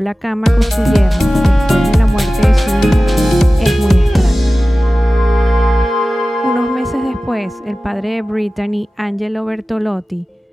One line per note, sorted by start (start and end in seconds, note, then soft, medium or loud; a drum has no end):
0.46 1.18 A#1 medium
0.46 0.69 A#3 medium
0.46 1.69 C#4 medium
0.46 2.41 C#5 medium
0.46 2.41 G#5 medium
0.46 kick loud
0.46 ride medium
0.46 shaker soft
0.61 snare medium
0.61 shaker soft
0.71 1.21 G#3 medium
0.71 ride medium
0.71 shaker medium
0.81 3.83 G#5 medium
0.81 1.20 C6 medium
0.81 muted conga medium
0.85 0.98 C#3 medium
0.85 0.98 F3 medium
0.85 0.98 G#3 medium
0.85 0.98 A#3 medium
0.85 0.99 C4 medium
0.85 shaker soft
0.95 kick loud
0.95 ride medium
0.95 shaker soft
1.10 snare soft
1.10 shaker soft
1.20 2.41 D#1 medium
1.20 1.33 C#3 medium
1.20 1.33 F3 medium
1.20 1.33 G#3 medium
1.20 1.33 A#3 medium
1.20 2.18 C#4 loud
1.20 1.33 D#4 medium
1.20 4.15 F4 medium
1.20 2.42 F5 medium
1.20 ride medium
1.20 low conga medium
1.20 shaker medium
1.35 1.67 C#3 medium
1.35 1.67 F3 medium
1.35 1.67 G#3 medium
1.35 1.67 A#3 medium
1.35 1.67 D#4 medium
1.35 muted conga soft
1.35 shaker soft
1.45 kick loud
1.45 ride medium
1.45 shaker soft
1.60 shaker soft
1.69 1.86 C#3 medium
1.69 1.86 F3 medium
1.69 1.86 G#3 medium
1.69 1.86 A#3 medium
1.69 1.86 D#4 medium
1.69 1.89 F4 medium
1.69 ride medium
1.69 high conga medium
1.69 shaker medium
1.77 2.43 C#5 medium
1.85 shaker soft
1.93 kick loud
1.93 ride medium
1.93 low conga medium
1.93 shaker soft
2.08 muted conga medium
2.08 shaker soft
2.18 snare loud
2.18 ride medium
2.18 high conga medium
2.18 shaker medium
2.34 shaker soft
2.43 3.39 G#1 medium
2.43 2.69 C4 loud
2.43 3.40 C5 medium
2.43 4.13 F5 medium
2.43 kick loud
2.43 ride medium
2.43 shaker soft
2.57 snare loud
2.57 ride medium
2.57 shaker soft
2.68 2.84 C#4 medium
2.68 shaker medium
2.82 3.14 C3 medium
2.82 3.14 F3 medium
2.82 3.14 G#3 medium
2.82 3.15 A#3 medium
2.82 3.81 C4 loud
2.82 3.15 D#4 medium
2.82 3.32 G#4 medium
2.82 ride medium
2.82 muted conga medium
2.82 shaker soft
2.88 3.41 C5 medium
2.88 kick loud
2.88 ride medium
2.93 shaker soft
3.07 snare medium
3.07 shaker soft
3.17 3.28 C3 medium
3.17 3.28 F3 medium
3.17 3.28 G#3 medium
3.17 3.28 A#3 medium
3.17 3.28 D#4 medium
3.17 open hi-hat medium
3.17 shaker medium
3.31 3.55 C#3 medium
3.31 3.55 F3 medium
3.31 3.55 G#3 medium
3.31 3.55 C4 medium
3.31 3.55 F4 medium
3.31 ride soft
3.31 shaker soft
3.41 4.15 C#2 medium
3.41 kick loud
3.41 ride medium
3.41 shaker soft
3.57 shaker soft
3.65 4.36 G#4 medium
3.65 snare soft
3.65 ride medium
3.65 high conga medium
3.65 shaker medium
3.81 4.15 C#5 medium
3.81 shaker soft
3.87 4.15 C6 medium
3.87 kick loud
3.87 ride medium
3.87 low conga medium
3.91 shaker soft
4.06 shaker soft
4.15 5.83 A#1 medium
4.15 8.13 C#3 medium
4.15 8.13 F3 medium
4.15 8.13 G#3 medium
4.15 8.13 A#3 loud
4.15 8.14 A#3 medium
4.15 8.14 C4 medium
4.15 8.13 G#4 medium
4.15 8.13 G#5 medium
4.15 8.13 C6 medium
4.15 kick loud
4.15 crash medium
4.15 high conga medium
4.57 8.55 C6 medium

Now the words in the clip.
la cama con su yerno después de la muerte de su hija es muy extraño. Unos meses después, el padre de Brittany, Angelo Bertolotti,